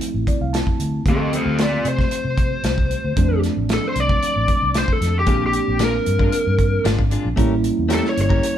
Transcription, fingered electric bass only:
0.14 0.24 A1 medium
0.27 muted fingered electric bass stroke soft
0.41 0.61 C2 medium
0.80 1.00 D2 medium
1.06 1.37 D2 medium
1.45 1.76 D2 medium
1.85 2.05 C3 medium
2.24 2.55 C3 medium
2.63 2.95 C2 medium
3.04 3.14 D2 medium
3.17 3.48 F2 medium
3.57 3.77 A1 medium
3.96 4.16 C2 medium
4.36 4.46 A1 medium
4.48 muted fingered electric bass stroke soft
4.62 4.83 C2 medium
5.01 5.29 F2 medium
5.27 5.58 A#1 medium
5.68 5.98 A#1 medium
6.07 6.27 G2 medium
6.47 6.77 G2 medium
6.85 7.16 G#1 medium
7.25 7.35 A#1 medium
7.37 7.68 A1 medium
7.79 7.99 E2 medium
8.17 8.37 G1 medium

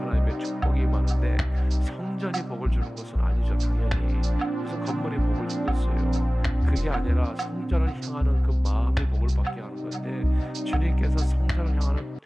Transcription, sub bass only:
0.12 0.29 C2 loud
0.62 1.85 C2 loud
2.65 2.81 A#1 loud
3.15 4.38 A#1 loud
5.18 5.34 A#1 medium
5.68 6.62 A#1 loud
6.62 6.74 D2 medium
6.76 7.04 F1 medium
7.08 7.24 D2 medium
7.71 7.87 C2 loud
8.20 9.43 C2 loud
10.23 10.39 C2 loud
10.73 11.96 C2 loud

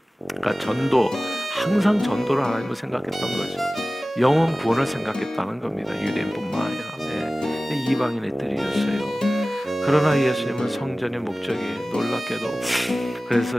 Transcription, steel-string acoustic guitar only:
0.64 0.86 A#3 medium
0.64 0.86 C#4 soft
0.64 0.86 F#4 soft
1.12 1.32 A#3 medium
1.12 1.32 C#4 soft
1.12 1.32 F#4 medium
1.99 2.21 B3 medium
1.99 2.20 C#4 soft
1.99 2.21 F#4 medium
2.44 2.65 B3 medium
2.44 2.65 C#4 soft
2.44 2.65 F#4 soft
3.33 3.54 A#3 soft
3.33 3.54 C#4 soft
3.33 3.54 F#4 soft
3.77 3.99 A#3 medium
3.77 3.99 C#4 soft
3.77 4.00 F#4 medium
4.68 4.90 A#3 soft
4.68 4.90 D#4 soft
4.68 4.90 F#4 soft
5.14 5.37 A#3 soft
5.14 5.37 D#4 soft
5.14 5.36 F#4 medium
6.06 6.28 B3 soft
6.06 6.28 D#4 soft
6.06 6.28 G#4 soft
6.52 6.74 B3 medium
6.52 6.74 D#4 medium
6.52 6.74 G#4 medium
7.42 7.63 A#3 medium
7.42 7.63 D#4 soft
7.42 7.63 F#4 medium
7.86 8.07 A#3 medium
7.86 8.07 D#4 soft
7.86 8.07 F#4 medium
8.74 8.96 G#3 medium
8.74 8.96 C#4 soft
8.74 8.96 F4 soft
9.21 9.42 G#3 medium
9.21 9.42 C#4 medium
9.21 9.42 F4 medium
10.11 10.33 A#3 soft
10.11 10.33 C#4 soft
10.11 10.33 F#4 medium
10.58 10.80 A#3 medium
10.58 10.80 C#4 medium
10.58 10.80 F#4 medium
11.49 11.72 A#3 soft
11.49 11.72 C#4 soft
11.49 11.72 F#4 soft
11.94 12.17 A#3 medium
11.94 12.17 C#4 medium
11.94 12.17 F#4 soft
12.88 13.09 B3 soft
12.88 13.09 C#4 soft
12.88 13.09 F#4 soft
13.32 13.53 B3 medium
13.32 13.53 C#4 soft
13.32 13.53 F#4 medium

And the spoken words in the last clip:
그러니까 전도, 항상 전도를 하나님을 생각했던 거죠. 영원 구원을 생각했다는 겁니다. 유대인뿐만 아니라 예. 이방인의 뜻이었어요. 그러나 예수님은 성전의 목적이 놀랍게도 그래서